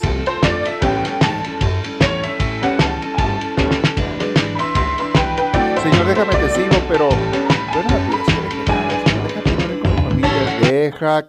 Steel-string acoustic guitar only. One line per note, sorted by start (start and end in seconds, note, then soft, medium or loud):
0.03 0.26 A3 medium
0.03 0.27 C4 medium
0.03 0.27 F4 medium
0.03 0.26 A4 medium
0.27 0.43 C4 soft
0.27 0.43 F4 medium
0.27 0.43 A4 medium
0.44 0.66 D3 medium
0.44 0.67 A3 medium
0.44 0.67 C4 medium
0.44 0.66 F4 medium
0.44 0.65 A4 medium
0.66 0.83 C4 soft
0.66 0.83 F4 medium
0.66 0.82 A4 medium
0.82 1.05 A2 medium
0.82 1.06 E3 medium
0.82 1.06 G3 medium
0.82 1.05 C#4 medium
0.82 1.05 E4 medium
0.82 1.04 A4 medium
1.05 1.21 G3 soft
1.05 1.21 C#4 medium
1.05 1.22 E4 medium
1.05 1.22 A4 medium
1.22 1.45 A2 medium
1.22 1.45 E3 medium
1.22 1.45 G3 medium
1.22 1.45 C#4 medium
1.22 1.44 E4 medium
1.22 1.43 A4 medium
1.45 1.60 G3 soft
1.45 1.60 C#4 medium
1.45 1.62 E4 medium
1.45 1.61 A4 medium
1.61 1.84 G3 medium
1.61 1.84 C#4 medium
1.61 1.83 E4 medium
1.61 1.82 A4 medium
1.83 2.00 G3 medium
1.83 2.01 C#4 medium
1.83 2.00 E4 medium
1.83 2.00 A4 medium
2.01 2.24 A2 medium
2.01 2.24 E3 medium
2.01 2.24 G3 medium
2.01 2.24 C#4 medium
2.01 2.23 E4 medium
2.01 2.22 A4 medium
2.23 2.39 G3 soft
2.23 2.39 C#4 soft
2.23 2.40 E4 medium
2.23 2.40 A4 medium
2.39 2.62 A2 medium
2.39 2.63 E3 medium
2.39 2.63 G3 medium
2.39 2.63 C#4 medium
2.39 2.63 E4 medium
2.39 2.62 A4 loud
2.63 2.79 G3 soft
2.63 2.79 C#4 soft
2.63 2.80 E4 medium
2.63 2.79 A4 medium
2.79 3.02 A2 medium
2.79 3.02 E3 medium
2.79 3.02 G3 medium
2.79 3.02 C#4 medium
2.79 3.01 E4 medium
2.79 3.00 A4 medium
3.02 3.17 G3 soft
3.02 3.17 C#4 medium
3.02 3.18 E4 medium
3.02 3.18 A4 medium
3.18 3.41 G3 medium
3.18 3.41 C#4 medium
3.18 3.40 E4 medium
3.18 3.39 A4 medium
3.40 3.56 G3 soft
3.40 3.57 C#4 medium
3.40 3.57 E4 soft
3.40 3.57 A4 medium
3.57 3.80 A2 medium
3.57 3.80 E3 medium
3.57 3.80 G3 medium
3.57 3.81 C#4 medium
3.57 3.80 E4 medium
3.57 3.79 A4 medium
3.80 3.96 G3 medium
3.80 3.97 C#4 medium
3.80 3.96 E4 medium
3.80 3.97 A4 medium
3.97 4.20 E3 medium
3.97 4.20 G#3 medium
3.97 4.20 D4 loud
3.97 4.20 E4 loud
3.97 4.19 B4 loud
4.20 4.36 D4 medium
4.20 4.36 E4 medium
4.20 4.36 B4 medium
4.36 4.59 E3 medium
4.36 4.59 G#3 medium
4.36 4.59 D4 loud
4.36 4.59 E4 medium
4.36 4.58 B4 medium
4.59 4.74 D4 soft
4.59 4.75 E4 medium
4.59 4.75 B4 medium
4.75 4.98 G#3 medium
4.75 4.98 D4 medium
4.75 4.98 E4 medium
4.75 4.97 B4 medium
4.98 5.14 D4 medium
4.98 5.15 E4 medium
4.98 5.14 B4 medium
5.15 5.37 E3 medium
5.15 5.38 G#3 medium
5.15 5.38 D4 medium
5.15 5.37 E4 medium
5.15 5.36 B4 medium
5.37 5.54 D4 soft
5.37 5.54 E4 medium
5.37 5.54 B4 medium
5.54 5.77 D3 medium
5.54 5.77 A3 medium
5.54 5.77 C4 medium
5.54 5.77 F#4 loud
5.54 5.75 A4 medium
5.77 5.93 C4 soft
5.77 5.93 F#4 medium
5.77 5.93 A4 medium
5.93 6.16 D3 medium
5.93 6.16 A3 medium
5.93 6.16 C4 medium
5.93 6.16 F#4 medium
5.93 6.15 A4 medium
6.16 6.32 C4 soft
6.16 6.33 F#4 soft
6.16 6.32 A4 medium
6.32 6.55 A3 medium
6.32 6.55 C4 medium
6.32 6.55 F#4 medium
6.32 6.53 A4 medium
6.55 6.71 C4 soft
6.55 6.71 F#4 medium
6.55 6.71 A4 medium
6.71 6.94 D3 medium
6.71 6.94 A3 medium
6.71 6.95 C4 medium
6.71 6.95 F#4 medium
6.71 6.93 A4 medium
6.95 7.11 C4 soft
6.95 7.11 F#4 medium
6.95 7.11 A4 medium
7.10 7.33 A2 medium
7.10 7.33 E3 medium
7.10 7.34 G3 medium
7.10 7.34 C#4 medium
7.10 7.33 G4 medium
7.10 7.32 A4 medium
7.33 7.50 G3 soft
7.33 7.50 C#4 soft
7.33 7.50 G4 medium
7.33 7.50 A4 medium
7.50 7.73 A2 medium
7.50 7.73 E3 medium
7.50 7.73 G3 medium
7.50 7.72 C#4 medium
7.50 7.71 G4 medium
7.50 7.71 A4 medium
7.72 7.87 G3 soft
7.72 7.88 C#4 soft
7.72 7.88 G4 medium
7.72 7.89 A4 medium
7.88 8.11 G3 medium
7.88 8.10 C#4 medium
7.88 8.10 G4 medium
7.88 8.09 A4 medium
8.11 8.27 G3 soft
8.11 8.28 C#4 medium
8.11 8.28 G4 medium
8.11 8.28 A4 medium
8.28 8.51 A2 medium
8.28 8.51 E3 medium
8.28 8.51 G3 medium
8.28 8.51 C#4 medium
8.28 8.50 G4 medium
8.28 8.49 A4 medium
8.50 8.66 G3 soft
8.50 8.66 C#4 medium
8.50 8.67 G4 medium
8.50 8.67 A4 medium
8.66 8.90 E3 medium
8.66 8.90 G#3 medium
8.66 8.90 D4 medium
8.66 8.89 E4 loud
8.66 8.88 B4 loud
8.89 9.06 D4 soft
8.89 9.05 E4 medium
8.89 9.06 B4 medium
9.06 9.29 E3 medium
9.06 9.29 G#3 medium
9.06 9.29 D4 medium
9.06 9.28 E4 medium
9.06 9.27 B4 medium
9.28 9.45 D4 medium
9.28 9.45 E4 medium
9.28 9.45 B4 medium
9.45 9.68 G#3 medium
9.45 9.68 D4 medium
9.45 9.68 E4 medium
9.45 9.67 B4 medium
9.68 9.85 D4 medium
9.68 9.85 E4 medium
9.68 9.85 B4 medium
9.86 10.08 E3 medium
9.86 10.08 G#3 medium
9.86 10.08 D4 loud
9.86 10.09 E4 loud
9.86 10.07 B4 loud
10.09 10.25 D4 medium
10.09 10.25 E4 medium
10.09 10.24 B4 medium
10.25 10.47 A2 medium
10.25 10.47 E3 loud
10.25 10.48 G3 loud
10.25 10.48 C#4 loud
10.25 10.47 E4 loud
10.25 10.46 A4 loud
10.47 10.63 G3 medium
10.47 10.63 C#4 medium
10.47 10.63 E4 medium
10.47 10.63 A4 medium
10.63 10.70 A2 medium
10.63 10.70 E3 medium
10.63 10.70 G3 medium
10.63 10.70 C#4 medium
10.63 10.70 E4 loud
10.63 10.70 A4 loud